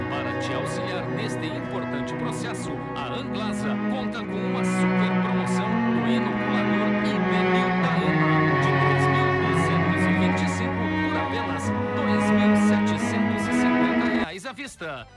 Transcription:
Already playing: F#2 B2 C#4 D#4
0.18 B2
0.46 D#3
0.73 F#3
1.01 D#3 B3 D#4
1.30 B2
1.57 F#2 E4
1.84 B2
2.09 D#3 D#4
2.36 F#3
2.60 D#3 C#4
2.74 C#4
2.83 B3
2.90 B2
2.94 A#3
3.05 B3
3.15 G#3 B3
3.70 D#4
4.16 G#3
4.24 B2 F#3 D#4
5.21 F#4
5.69 A#3
6.14 G#3 D#4 F#4
6.64 G#4
7.09 F#3 F#4
7.81 E3
7.99 D#3 F#4
8.03 F#2 A#4
8.49 C#3
8.94 F#4
9.39 E3 G#4
9.82 F#3 D#4 A#4
10.28 C#4
10.72 D#4 A#4
11.17 C#4
11.61 G#2 G#3 B3 B4
12.08 C#4
12.53 D#4 A#4
12.98 A#3 E4 G#4
13.45 E2 B3 G#4
13.91 A#3

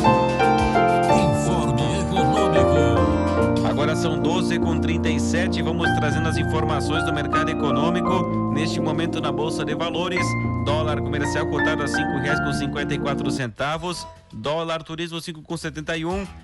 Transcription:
Already playing: C2 F3 A3 D#4 D#5 C6
0.04 C3 C5 A5
0.39 A3 D#4 A#4 G5
0.75 F3 A4 F5
1.09 D2 D5 A5
1.45 A#3 F4
1.80 D#2
2.16 C4 D#4 A#4 G5
2.36 G4 D#5
2.56 F2 F4 D5
2.76 D4 A#4
2.96 A3 C4 D#4 C5
3.37 A#1 D4 A#4
3.81 F3
4.21 A#3 D4
4.62 F2
5.04 A#3 D4
5.47 F3
5.84 A#1 G5 G6
6.11 F2
6.35 F3
6.61 A#3
6.84 D4
6.95 F5 F6
7.10 F4
7.33 D4 D#5 D#6
7.59 A#3
7.69 D5 D6
7.82 F3
8.05 A1 C5 C6
8.31 A2
8.55 F3
8.79 C4
9.02 D#4
9.24 F4
9.48 D#4
9.71 C4
9.94 F3
10.17 A#1 C6 C7
10.44 F2
10.68 F3
10.90 A#3
11.14 D4
11.24 A#5 A#6
11.37 F4
11.59 D4 A5 A6
11.85 A#3
11.94 G5 G6
12.08 F3
12.29 D2 F5 F6
12.55 D3
12.78 F3
13.01 A#3
13.23 D4

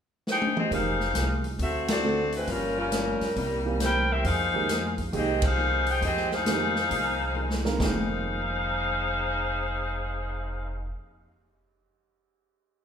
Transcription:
0.27 D#4 G#4 C5 G5, snare
0.42 high tom
0.57 C4 G4 G#4 D#5, mid tom
0.70 F1 D#3 F3 G#3 A#3 D#4 G4 G#4 C5 F5, kick, open hi-hat
1.00 snare
1.14 C2 F3 A#3 D#4 G#4, snare, closed hi-hat
1.44 open hi-hat
1.59 D2 D3 A3 C4 F#4 A4 E5, kick, open hi-hat
1.88 C4 F#4 A4 D5, snare, ride
2.04 D3 A3 C4 F#4 A4
2.32 G#3 C4 E4 B4, open hi-hat
2.47 G1 G2 F3 G3 A#3 C#4 F4 A#4, kick, open hi-hat
2.78 G3 C#4 F4 A#4
2.92 G2 F3 A#3 C#4, snare, closed hi-hat
3.20 muted upright bass stroke, snare, open hi-hat
3.36 C2 C3 G3 A#3 E4, kick, open hi-hat
3.65 E3 A#3 C4 G4
3.80 C3 G3 A#3 E4 A#4 C5 G5, snare, closed hi-hat
4.11 C4 G4 A#4 E5
4.24 F2 F3 A#3 D#4 G#4 C5 F5, kick, open hi-hat
4.53 D#3 G#3 A#3 G4
4.69 F3 A#3 D#4 G#4, snare, closed hi-hat
4.98 kick, open hi-hat
5.13 C2 D#3 F3 G#3 A#3 C4 D#4 G4 G#4 D#5, kick, open hi-hat
5.42 D#4 G#4 C5 F5, kick, ride
5.58 F3 A#3 D#4 G#4
5.86 D#4 G#4 C5 G5, open hi-hat
6.01 F2 F3 A#3 D#4 G#4 D#5, kick, open hi-hat
6.05 C4 G4 G#4
6.17 snare
6.31 D#4 G#4 C5 F5, snare
6.45 D#3 F3 G#3 A#3 D#4 G4 G#4, snare, closed hi-hat
6.76 snare
6.89 C2 F3 A#3 D#4 G#4, kick, open hi-hat
7.34 F3 A#3 D#4 G#4
7.50 snare
7.64 F2 D#3 G#3 A#3 A#4, snare
7.78 F1 F2 D#3 F3 G#3 A#3 D#4 G#4 C5 F5 G5, kick, snare
7.83 D#4

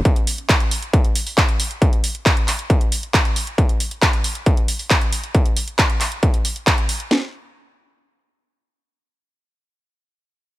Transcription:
0.05 kick, closed hi-hat
0.16 closed hi-hat
0.27 open hi-hat
0.38 closed hi-hat
0.49 kick, clap, closed hi-hat
0.60 closed hi-hat
0.71 open hi-hat
0.82 closed hi-hat
0.93 kick, closed hi-hat
1.05 closed hi-hat
1.15 open hi-hat
1.27 open hi-hat
1.38 kick, clap, closed hi-hat
1.49 closed hi-hat
1.60 open hi-hat
1.71 closed hi-hat
1.82 kick, closed hi-hat
1.93 closed hi-hat
2.04 open hi-hat
2.15 closed hi-hat
2.26 kick, clap, closed hi-hat
2.37 closed hi-hat
2.48 clap, open hi-hat
2.59 closed hi-hat
2.70 kick, closed hi-hat
2.81 closed hi-hat
2.92 open hi-hat
3.03 closed hi-hat
3.14 kick, clap, closed hi-hat
3.25 closed hi-hat
3.36 open hi-hat
3.47 closed hi-hat
3.58 kick, closed hi-hat
3.69 closed hi-hat
3.80 open hi-hat
3.91 closed hi-hat
4.02 kick, clap, closed hi-hat
4.13 closed hi-hat
4.24 open hi-hat
4.35 closed hi-hat
4.46 kick, closed hi-hat
4.57 closed hi-hat
4.68 open hi-hat
4.79 open hi-hat
4.90 kick, clap, closed hi-hat
5.01 closed hi-hat
5.13 open hi-hat
5.24 closed hi-hat
5.35 kick, closed hi-hat
5.46 closed hi-hat
5.57 open hi-hat
5.68 closed hi-hat
5.79 kick, clap, closed hi-hat
5.90 closed hi-hat
6.01 clap, open hi-hat
6.12 closed hi-hat
6.23 kick, closed hi-hat
6.34 closed hi-hat
6.45 open hi-hat
6.56 closed hi-hat
6.67 kick, clap, closed hi-hat
6.78 closed hi-hat
6.89 open hi-hat
7.00 closed hi-hat
7.11 snare

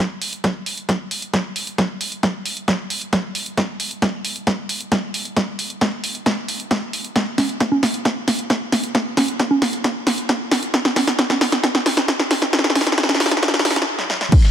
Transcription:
0.22 open hi-hat
0.33 closed hi-hat
0.44 kick, snare, closed hi-hat
0.66 open hi-hat
0.78 closed hi-hat
0.89 kick, snare, closed hi-hat
1.11 open hi-hat
1.22 closed hi-hat
1.34 kick, snare, closed hi-hat
1.56 open hi-hat
1.67 closed hi-hat
1.78 kick, snare, closed hi-hat
2.01 open hi-hat
2.12 closed hi-hat
2.23 kick, snare, closed hi-hat
2.46 open hi-hat
2.57 closed hi-hat
2.68 kick, snare, closed hi-hat
2.90 open hi-hat
3.01 closed hi-hat
3.13 kick, snare, closed hi-hat
3.35 open hi-hat
3.46 closed hi-hat
3.57 kick, snare, closed hi-hat
3.80 open hi-hat
3.91 closed hi-hat
4.02 kick, snare, closed hi-hat
4.25 open hi-hat
4.36 closed hi-hat
4.47 kick, snare, closed hi-hat
4.69 open hi-hat
4.80 closed hi-hat
4.92 kick, snare, closed hi-hat
5.14 open hi-hat
5.25 closed hi-hat
5.37 kick, snare, closed hi-hat
5.59 open hi-hat
5.70 closed hi-hat
5.81 kick, snare, closed hi-hat
6.04 open hi-hat
6.15 closed hi-hat
6.26 kick, snare, closed hi-hat
6.48 open hi-hat
6.60 closed hi-hat
6.71 kick, snare, closed hi-hat
6.93 open hi-hat
7.04 closed hi-hat
7.16 kick, snare, closed hi-hat
7.38 snare, open hi-hat, high conga
7.49 closed hi-hat
7.60 kick, snare, closed hi-hat
7.72 high conga
7.83 snare, open hi-hat
7.94 closed hi-hat
8.05 kick, snare, closed hi-hat
8.28 snare, open hi-hat
8.39 closed hi-hat
8.50 kick, snare, closed hi-hat
8.72 snare, open hi-hat
8.84 closed hi-hat
8.95 kick, snare, closed hi-hat
9.17 snare, open hi-hat, high conga
9.28 closed hi-hat
9.39 kick, snare, closed hi-hat
9.51 high conga
9.62 snare, open hi-hat
9.73 closed hi-hat
9.84 kick, snare, closed hi-hat
10.07 snare, open hi-hat
10.18 closed hi-hat
10.29 kick, snare, closed hi-hat
10.51 snare, open hi-hat
10.63 closed hi-hat
10.74 kick, snare, closed hi-hat
10.85 snare
10.96 snare, open hi-hat, high conga
11.07 snare, closed hi-hat
11.19 kick, snare, closed hi-hat
11.30 snare, high conga
11.41 snare, open hi-hat
11.52 snare, closed hi-hat
11.63 kick, snare, closed hi-hat
11.75 snare
11.86 snare, open hi-hat
11.97 snare, closed hi-hat
12.08 kick, snare, closed hi-hat
12.19 snare
12.31 snare, open hi-hat
12.42 snare, closed hi-hat
12.53 kick, snare, closed hi-hat
12.59 snare
12.64 snare
12.70 snare
12.75 snare, open hi-hat, high conga
12.81 snare
12.87 snare, closed hi-hat
12.92 snare
12.98 kick, snare, closed hi-hat
13.03 snare
13.09 snare, high conga
13.15 snare
13.20 snare, open hi-hat
13.26 snare
13.31 snare, closed hi-hat
13.37 snare
13.43 kick, snare, closed hi-hat
13.48 snare
13.54 snare
13.59 snare
13.65 snare, open hi-hat
13.71 snare
13.76 snare, closed hi-hat, high conga
13.82 snare
13.99 snare
14.10 snare
14.21 snare
14.32 kick, closed hi-hat, crash
14.43 clap

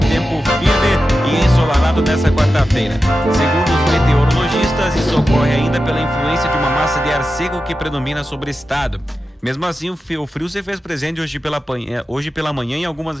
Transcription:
Already playing: A#1
0.01 F3 A3 C4 D4 A4, kick, crash
0.13 A1 D3 A3 C4 F4, kick
0.45 G1 D3 A3 C4 D4 F4 A4 C5 F5, kick, hi-hat pedal, ride
0.65 D#3 A3 C4 D4 F4 A4 D5, kick, crash
0.77 F1 F2 D#3 A3 C4
0.97 D#3 A3 C4 D#4 F4 C5
1.09 A1 F2 D#3 A3 C4, kick, hi-hat pedal, ride
1.30 D3 F3 G3 B3 D4 F4 G4 B4
1.42 B1 G2 F3 B3 D4, kick, ride
1.62 muted upright bass stroke
1.74 D2 G2 F3 B3 D4, kick, hi-hat pedal, ride
1.95 F3 A3 C4 D#4 A4
2.06 F2 F3 C4 D#4 A4, kick, ride
2.27 kick
2.38 G2 F3 C4 D#4 A4, kick, snare, hi-hat pedal, ride
2.59 kick, ride
2.70 A2 D3 C4 F4 A4, kick, ride
3.02 G2 D3 A3 C4 D4 F4 A4 C5 F5, kick, hi-hat pedal, ride
3.06 A4
3.23 F3 A3 C4 D4 D#4 F4 A4 D5
3.34 F2 C3 D#3 F3 A3 C4 D#4 F4 A4 C5 D#5 A5, kick, ride
3.66 D#2 F3 C4 D#4 G4 A4 C5 G5, kick, hi-hat pedal, ride
3.86 B3 D4 F4 G4 B4 F5, snare, ride
3.98 B1 G2 F3 B3
4.02 D4
4.20 B3 D4 F4 G4 B4 F5
4.30 G1 G2 F3 B3 D4 F4 G4 B4 D5 G5, kick, hi-hat pedal, ride
4.50 C3 D#3 F3 A3 C4 D#4 F4 A4 C5 D#5 A5, muted upright bass stroke, ride
4.63 F1 F2 D#3 A3 C4, kick, ride
4.94 A1 F2 D#3 A3 C4, snare, hi-hat pedal
5.07 snare
5.17 mid tom
5.26 A#1 A#2 F3 G3 A#3 C4 D4 G4 C5 F5, kick, crash
5.30 C4 G4
5.35 D4
5.61 A#4
5.68 D5
5.76 G5
5.86 A#5
5.95 D6
6.18 A#6

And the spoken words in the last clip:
tempo firme e ensolarado nessa quarta-feira. Segundo os meteorologistas, isso ocorre ainda pela influência de uma massa de ar seco que predomina sobre o estado. Mesmo assim, o frio se fez presente hoje pela, eh, hoje pela manhã em algumas